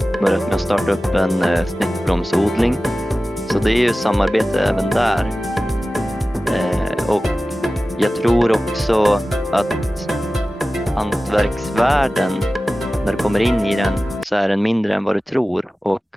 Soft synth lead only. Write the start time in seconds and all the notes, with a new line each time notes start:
0.01 C5
0.40 D5
0.79 D5
1.05 C5
3.63 A4
3.89 C5
4.41 D5
4.67 E5
4.92 G5
5.06 G5
8.03 A4
8.28 C5
8.67 D5
9.06 D5
9.32 C5
12.17 A#4
12.42 C5
12.81 D5
13.19 E5
13.45 E5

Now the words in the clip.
börjat med att starta upp en eh, snittblomsodling. Så det är ju samarbete även där. Eh, och jag tror också att hantverksvärlden, när du kommer in i den så är den mindre än vad du tror och